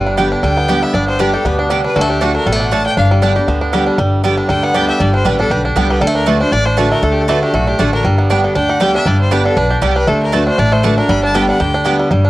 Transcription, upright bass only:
0.00 0.33 G1 loud
0.43 0.83 D2 medium
0.94 1.34 G1 medium
1.45 1.85 D2 medium
1.96 2.36 D2 medium
2.46 2.86 A1 medium
2.97 3.37 G1 medium
3.48 3.88 D2 medium
3.98 4.39 G1 loud
4.49 4.89 D2 medium
5.00 5.20 G1 loud
5.25 5.47 A1 medium
5.50 5.72 B1 medium
5.76 5.98 C2 medium
6.01 6.42 D2 loud
6.51 6.92 A1 medium
7.02 7.43 D2 medium
7.53 7.75 B1 medium
7.79 8.01 A1 medium
8.04 8.45 G1 medium
8.56 8.96 D2 medium
9.06 9.46 G1 medium
9.57 9.78 B1 medium
9.82 10.04 C2 medium
10.07 10.48 D2 loud
10.58 10.99 A1 medium
11.09 11.49 G1 loud
11.60 12.00 D2 medium
12.11 12.29 G1 medium

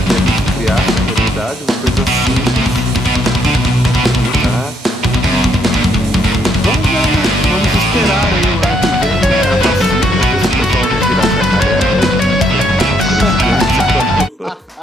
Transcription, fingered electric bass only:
0.05 0.16 F#1 medium
0.18 0.27 F#1 medium
0.28 0.37 A1 medium
0.39 0.47 F#1 medium
0.49 0.66 F#1 medium
0.67 0.77 F#1 medium
0.78 0.86 F#1 loud
0.86 0.96 F#1 medium
0.97 1.05 F#1 medium
1.06 muted fingered electric bass stroke soft
1.18 1.27 A1 loud
1.28 1.36 F#1 medium
1.87 1.96 F#1 medium
1.98 2.06 F#1 medium
2.07 2.25 B1 medium
2.27 2.36 B1 medium
2.37 2.44 B1 medium
2.45 2.55 B1 medium
2.56 2.65 C2 medium
2.66 2.75 B1 medium
2.76 2.94 B1 medium
2.96 3.05 B1 medium
3.06 3.15 B1 loud
3.16 3.25 B1 medium
3.26 3.35 B1 medium
3.35 3.44 B1 medium
3.45 3.54 D2 medium
3.54 3.64 B1 medium
3.65 3.84 B1 medium
3.86 3.94 B1 medium
3.94 4.03 B1 medium
4.03 4.14 B1 medium
4.15 4.24 B1 medium
4.24 muted fingered electric bass stroke soft
4.35 4.43 D2 loud
4.44 4.54 B1 medium
5.04 5.13 B1 medium
5.14 5.24 B1 medium
5.24 5.43 F#1 loud
5.45 5.53 F#1 medium
5.54 5.63 F#1 medium
5.64 5.73 F#1 medium
5.74 5.83 G1 loud
5.84 5.94 F#1 medium
5.95 6.13 F#1 medium
6.14 6.24 F#1 medium
6.25 6.34 F#1 medium
6.35 6.44 F#1 medium
6.46 6.54 F#1 medium
6.55 6.63 F#1 medium
6.64 6.73 A1 medium
6.74 6.83 F#1 medium
6.84 7.03 C2 loud
7.04 7.13 D2 medium
7.14 7.23 F#1 loud
7.25 7.43 G1 loud
7.44 7.62 D2 medium
7.64 7.73 F#1 loud
7.74 7.92 A1 medium
7.93 8.02 E2 loud
8.02 8.21 C#2 loud
8.21 8.31 F#1 medium
8.31 8.42 G1 medium
8.44 8.49 F#1 loud
8.50 8.61 F#1 medium
8.63 8.69 G1 medium
8.70 8.79 F#1 medium
8.80 8.89 F#1 medium
8.90 9.00 F#1 medium
9.01 9.10 F#1 medium
9.11 9.21 F#1 medium
9.24 9.29 F#1 medium
9.30 9.39 B1 medium
9.40 9.50 F#1 medium
9.51 9.59 F#1 medium
9.59 9.69 C#2 medium
9.70 9.80 F#1 medium
9.81 9.89 F#1 medium
9.90 10.00 F#1 medium
10.03 10.09 F#1 medium
10.10 10.20 F#1 medium
10.22 10.31 B1 loud
10.31 10.41 F#1 medium
10.42 10.51 F#1 medium
10.53 10.61 C2 medium
10.62 10.71 F#1 medium
10.73 10.82 B1 loud
10.83 muted fingered electric bass stroke soft
10.92 11.01 F#1 medium
11.02 11.10 F#1 medium
11.11 11.21 F#1 medium
11.22 11.31 F#1 medium
11.31 11.41 F#1 medium
11.42 11.51 F#1 medium
11.54 11.62 F#1 medium
11.63 11.71 F#1 medium
11.72 11.81 F#1 medium
11.82 11.91 G1 medium
11.92 12.01 F#1 medium
12.02 12.11 F#1 medium
12.12 12.21 F#1 medium
12.22 12.31 F#1 medium
12.32 12.40 F#1 medium
12.41 12.50 F#1 medium
12.51 12.60 B1 loud
12.60 12.69 F#1 medium
12.69 12.79 F#1 medium
12.80 12.90 C#2 medium
12.90 13.00 F#1 medium
13.01 13.09 F#1 medium
13.10 13.20 F#1 medium
13.20 13.30 F#1 medium
13.32 13.39 F#1 medium
13.40 13.50 B1 medium
13.50 13.60 F#1 medium
13.60 13.70 F#1 medium
13.70 13.79 C2 medium
13.80 13.89 F#1 medium
13.90 13.99 B1 loud
14.00 muted fingered electric bass stroke soft
14.10 14.18 F#1 medium
14.19 14.29 F#1 medium

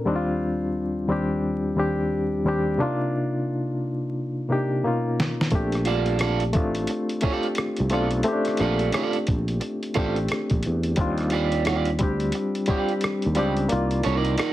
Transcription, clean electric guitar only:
5.85 6.17 F4 medium
5.85 6.18 A4 medium
5.85 6.18 D5 medium
6.20 6.42 F4 medium
6.20 6.43 A4 medium
6.20 6.43 D5 medium
6.90 muted clean electric guitar stroke soft
7.23 7.46 F4 medium
7.23 7.46 A4 medium
7.23 7.47 D5 medium
7.92 8.09 F4 soft
7.92 8.09 A4 medium
7.92 8.10 D5 medium
8.60 8.91 F4 medium
8.60 8.91 A4 medium
8.60 8.92 D5 medium
8.93 9.16 F4 medium
8.93 9.17 A4 medium
8.93 9.17 D5 medium
9.61 muted clean electric guitar stroke soft
9.94 10.17 F4 medium
9.94 10.17 A4 medium
9.94 10.17 D5 medium
11.32 11.63 F4 medium
11.32 11.64 G4 medium
11.32 11.64 D5 medium
11.66 11.89 F4 medium
11.66 11.89 G4 medium
11.66 11.90 D5 medium
12.34 muted clean electric guitar stroke soft
12.68 12.91 F4 medium
12.68 12.92 G4 medium
12.68 12.92 D5 medium
13.36 13.53 F4 medium
13.36 13.54 G4 medium
13.36 13.54 D5 medium
14.03 14.16 D4 medium
14.03 14.17 A4 medium
14.03 14.18 C#5 medium
14.16 14.36 D#4 medium
14.16 14.36 A#4 medium
14.16 14.36 D5 medium
14.38 14.53 D#4 medium
14.38 14.53 A#4 medium
14.38 14.53 D5 medium

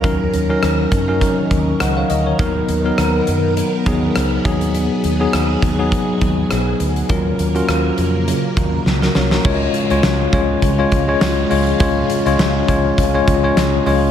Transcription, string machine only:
0.00 2.36 A#4 medium
0.04 4.41 D#3 medium
0.04 2.37 C#4 medium
2.39 7.06 B3 medium
2.39 4.43 A#4 medium
4.45 7.07 F#3 medium
4.45 7.07 G#4 medium
7.09 9.43 C#3 medium
7.09 9.43 A#3 medium
7.09 9.42 A#4 medium
9.45 14.11 C#3 medium
9.45 14.11 G#3 medium
9.45 14.11 F4 medium

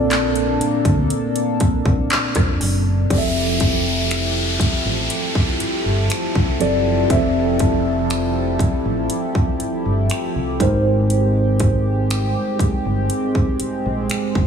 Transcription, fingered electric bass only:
0.00 0.56 A#1 medium
0.60 muted fingered electric bass stroke soft
0.85 1.07 D2 medium
1.61 muted fingered electric bass stroke soft
1.85 2.07 C2 medium
2.36 2.57 F2 medium
2.60 3.03 F#1 medium
3.10 4.56 F1 medium
4.85 5.07 A1 medium
5.60 muted fingered electric bass stroke soft
5.85 6.07 G1 medium
6.35 6.57 C2 medium
6.60 7.03 F#1 medium
7.10 8.56 F1 loud
8.85 9.07 A1 medium
9.61 muted fingered electric bass stroke soft
9.86 10.07 G1 medium
10.35 10.62 C2 medium
10.60 12.33 G#1 medium
12.59 muted fingered electric bass stroke soft
12.85 13.07 G1 medium
13.61 muted fingered electric bass stroke soft
13.86 14.07 A#1 medium
14.35 14.46 G#1 medium

